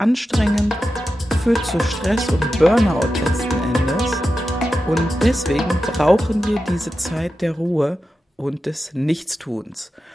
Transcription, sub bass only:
0.58 B1
1.07 B1
1.20 B1
1.55 B1
2.04 B1
2.53 B1
3.02 B1
3.15 B1
3.51 B1
3.99 B1
4.48 B1
4.97 B1
5.10 B1
5.46 B1
5.95 B1
6.43 B1
6.92 B1
7.05 B1
7.41 B1
7.90 B1

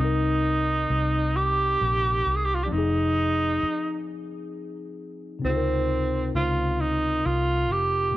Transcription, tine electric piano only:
Already playing: C3 C4
0.01 D#4 A#4
2.67 F3 C4
2.74 D#4 G#4
5.39 C3 C4
5.45 D#4 F4
5.50 G#4
5.56 A#4
8.11 A#2

